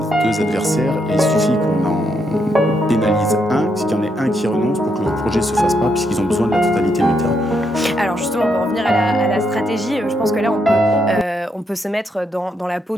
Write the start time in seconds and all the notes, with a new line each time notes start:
Already playing: G#2 D#3 G#3 D#4 C5
0.11 F5
0.40 G#3
0.65 D#3
0.88 D#4
1.10 D#3 D#5
1.19 C#5 D#5
1.35 G#3
1.60 D#3
1.84 D#4
2.33 G#3
2.55 D#3 C#5
2.81 D#4
3.02 G#2 C5
3.30 G#3
3.55 F#3
3.80 D#4
4.27 G#3
4.53 F#3
4.79 D#4
5.06 C#2
5.33 G#3
5.57 F3 G#5
5.83 F4
6.30 G#3
6.52 F3 F5
6.78 F4
7.00 D#2 G5
7.27 C#4
7.51 A#3
7.74 D#4
8.20 C#4
8.41 A#3 D#5
8.66 D#4
8.86 G#2 F5
9.11 C4
9.35 G#3
9.58 D#4
10.03 C4
10.23 G#3
10.47 D#4
10.66 G#2 E5
10.93 C#4
11.16 G#3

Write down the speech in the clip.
deux adversaires et il suffit qu'on en pénalise un, qu'il y en ait un qui renonce pour que leur projet ne se fasse pas, puisqu'ils ont besoin de la totalité du terrain. Alors justement, on va revenir à la, stratégie. Je pense que là, on peut, euh, on peut se mettre dans, dans la peau